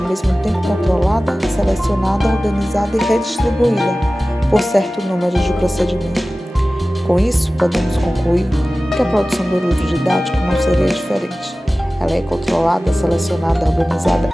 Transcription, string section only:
0, 0, Header, 1, 2, 480
1, 0, Start_track
1, 0, Key_signature, -3, "minor"
1, 0, Tempo, 789474
1, 1341, Time_signature, 4, 2, 24, 8
1, 8701, End_track
2, 0, Start_track
2, 0, Title_t, "String section"
2, 0, Program_c, 0, 48
2, 0, Note_on_c, 0, 51, 81
2, 0, Note_on_c, 0, 53, 70
2, 0, Note_on_c, 0, 67, 86
2, 845, Note_off_c, 0, 53, 0
2, 847, Note_off_c, 0, 67, 0
2, 865, Note_on_c, 0, 59, 65
2, 865, Note_on_c, 0, 65, 83
2, 1322, Note_off_c, 0, 51, 0
2, 1338, Note_off_c, 0, 65, 0
2, 1339, Note_off_c, 0, 59, 0
2, 1347, Note_on_c, 0, 51, 78
2, 1347, Note_on_c, 0, 58, 68
2, 1347, Note_on_c, 0, 62, 73
2, 3245, Note_off_c, 0, 51, 0
2, 3245, Note_off_c, 0, 58, 0
2, 3245, Note_off_c, 0, 62, 0
2, 3257, Note_on_c, 0, 51, 76
2, 3259, Note_on_c, 0, 67, 82
2, 3260, Note_on_c, 0, 53, 75
2, 4686, Note_off_c, 0, 53, 0
2, 4686, Note_off_c, 0, 67, 0
2, 4701, Note_on_c, 0, 59, 67
2, 4702, Note_on_c, 0, 65, 80
2, 5160, Note_off_c, 0, 51, 0
2, 5176, Note_off_c, 0, 59, 0
2, 5177, Note_off_c, 0, 65, 0
2, 5180, Note_on_c, 0, 58, 73
2, 5180, Note_on_c, 0, 75, 93
2, 5181, Note_on_c, 0, 48, 75
2, 7081, Note_off_c, 0, 58, 0
2, 7081, Note_off_c, 0, 75, 0
2, 7082, Note_off_c, 0, 48, 0
2, 7096, Note_on_c, 0, 51, 78
2, 7097, Note_on_c, 0, 53, 69
2, 7097, Note_on_c, 0, 67, 86
2, 8525, Note_off_c, 0, 53, 0
2, 8525, Note_off_c, 0, 67, 0
2, 8542, Note_on_c, 0, 59, 64
2, 8542, Note_on_c, 0, 65, 75
2, 8701, Note_off_c, 0, 51, 0
2, 8701, Note_off_c, 0, 59, 0
2, 8701, Note_off_c, 0, 65, 0
2, 8701, End_track
0, 0, End_of_file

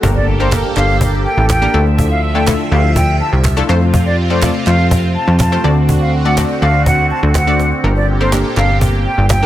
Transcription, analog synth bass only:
0, 0, Header, 1, 2, 480
1, 0, Start_track
1, 0, Tempo, 487805
1, 33, Time_signature, 4, 2, 24, 8
1, 9306, End_track
2, 0, Start_track
2, 0, Title_t, "Analog synth bass"
2, 0, Program_c, 0, 38
2, 32, Note_on_c, 0, 31, 112
2, 624, Note_off_c, 0, 31, 0
2, 753, Note_on_c, 0, 31, 93
2, 1246, Note_off_c, 0, 31, 0
2, 1351, Note_on_c, 0, 33, 96
2, 1648, Note_off_c, 0, 33, 0
2, 1713, Note_on_c, 0, 38, 104
2, 2502, Note_off_c, 0, 38, 0
2, 2672, Note_on_c, 0, 38, 92
2, 3165, Note_off_c, 0, 38, 0
2, 3274, Note_on_c, 0, 36, 97
2, 3569, Note_off_c, 0, 36, 0
2, 3633, Note_on_c, 0, 41, 104
2, 4421, Note_off_c, 0, 41, 0
2, 4594, Note_on_c, 0, 41, 91
2, 5086, Note_off_c, 0, 41, 0
2, 5191, Note_on_c, 0, 41, 97
2, 5488, Note_off_c, 0, 41, 0
2, 5551, Note_on_c, 0, 38, 103
2, 6341, Note_off_c, 0, 38, 0
2, 6514, Note_on_c, 0, 38, 88
2, 7007, Note_off_c, 0, 38, 0
2, 7113, Note_on_c, 0, 38, 95
2, 7606, Note_off_c, 0, 38, 0
2, 7712, Note_on_c, 0, 31, 107
2, 8304, Note_off_c, 0, 31, 0
2, 8433, Note_on_c, 0, 31, 91
2, 8926, Note_off_c, 0, 31, 0
2, 9033, Note_on_c, 0, 31, 97
2, 9306, Note_off_c, 0, 31, 0
2, 9306, End_track
0, 0, End_of_file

